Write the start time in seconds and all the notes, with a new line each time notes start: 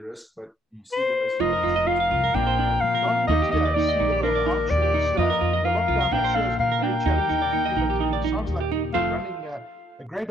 0.92 C5
1.39 F1 F2 D#4 F4 A#4 D#5
1.53 A#4
1.63 F1 F4
1.76 D#5
1.87 F4 A#4 F5, muted nylon-string guitar stroke
2.00 F5
2.11 C2 F4
2.24 A#4
2.34 A#1 A#2 F3 C4 D4 F4 A#4 G5
2.47 C5
2.59 D4
2.81 A#2 F3 A#4 F5
2.95 A#4
3.06 muted clean electric guitar stroke
3.27 D#2 D#3 A#3 D4 D#4 G4 D#5
3.42 G4
3.51 D#2 D#4 G4 D#5
3.65 D5
3.74 A#3 D#4 G4 D5
3.89 D#5
3.99 A#1 D#4
4.12 G4
4.22 D4 A#4
4.35 D5
4.46 A#2 D#4
4.69 D#2 G4 D5
4.82 G4
4.94 D#4 G4
5.17 F2 F3 A#3 D#4 F4 A#4 D#5
5.30 A#4
5.41 F2 F4
5.53 D#5
5.63 F3 F4 A#4 F5
5.88 C2 F4
6.01 A#4
6.11 A#1 A#2 D4 A#4 G5
6.24 C5
6.35 D4 A4 F5
6.58 A#2 A#4 F5, muted nylon-string guitar stroke
6.72 A#4
6.82 D4 A#4 G5
7.05 D#2 D#3 D#4 G4
7.18 G4
7.29 D#2 D#4
7.42 D5
7.53 A#3 D#4
7.65 D#5
7.76 A#1 D#4
7.90 G4
8.00 D#4
8.13 D5
8.23 A#2 D#4
8.47 D#2 G4
8.60 G4
8.71 D#4 G4
8.93 F1 F2 F3 A3 C4 F4 A4 C5 F5